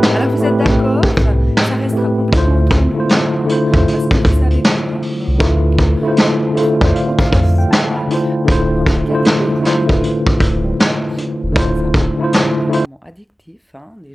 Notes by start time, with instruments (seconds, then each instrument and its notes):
Already playing: tine electric piano A2 A3 C4 G4 B4
0.03 snare
0.38 tine electric piano A2 A3 C4
0.43 tine electric piano G4 B4
0.63 sub bass B1, tine electric piano A2 A3 C4, kick
0.68 tine electric piano G4 B4
1.03 kick
1.17 sub bass C2, kick
1.57 snare
1.91 tine electric piano A2 A3 C4
1.96 tine electric piano G4 B4
2.31 sub bass D2, tine electric piano D3 A3 E4, kick, closed hi-hat
2.36 tine electric piano F4 C5
2.71 kick, closed hi-hat
2.93 tine electric piano D3 A3 E4
2.98 tine electric piano F4 C5
3.09 snare, closed hi-hat
3.45 tine electric piano D3 A3 E4, closed hi-hat
3.50 tine electric piano F4 C5
3.71 sub bass E2, tine electric piano D3 A3 E4, kick, closed hi-hat
3.76 tine electric piano F4 C5
3.88 closed hi-hat
4.11 kick
4.25 sub bass D2, kick, closed hi-hat
4.50 closed hi-hat
4.64 snare, closed hi-hat
5.02 open hi-hat
5.28 sub bass C2
5.38 sub bass D2, tine electric piano D3 A3 E4, kick, closed hi-hat
5.43 tine electric piano F4 B4
5.78 kick, closed hi-hat
6.01 tine electric piano D3 A3 E4
6.06 tine electric piano F4 C5
6.17 snare, closed hi-hat
6.53 tine electric piano D3 A3 E4 C5, closed hi-hat
6.59 tine electric piano F4 A4
6.78 sub bass E2, tine electric piano D3 A3 D5 E5, kick
6.84 tine electric piano F4 C5
6.95 tine electric piano F5, closed hi-hat
7.19 tine electric piano F5, kick
7.33 sub bass F2, kick, closed hi-hat
7.58 tine electric piano G5
7.71 tine electric piano A5, snare, closed hi-hat
7.97 tine electric piano B5
8.07 tine electric piano D3 A3 E4, closed hi-hat
8.12 tine electric piano F4 C5
8.45 sub bass D1, tine electric piano D3 A3 E4, kick
8.49 tine electric piano F4 C5, closed hi-hat
8.86 kick, closed hi-hat
9.08 tine electric piano D3 A3 E4
9.13 tine electric piano F4 C5
9.25 snare, closed hi-hat
9.60 tine electric piano D3 A3 E4
9.65 tine electric piano F4 C5, snare, closed hi-hat
9.86 sub bass E1, tine electric piano D3 A3 E4, kick, closed hi-hat
9.91 tine electric piano F4 B4
10.03 closed hi-hat
10.27 kick
10.40 sub bass D1, kick, closed hi-hat
10.80 snare, closed hi-hat
11.18 closed hi-hat
11.43 sub bass E1
11.53 sub bass D1, tine electric piano D3 A3 E4, kick
11.57 tine electric piano F4 C5, closed hi-hat
11.94 kick, closed hi-hat
12.17 tine electric piano D3 A3 E4
12.22 tine electric piano F4 C5
12.33 snare, closed hi-hat
12.68 tine electric piano D3 A3 E4
12.73 tine electric piano F4 C5, closed hi-hat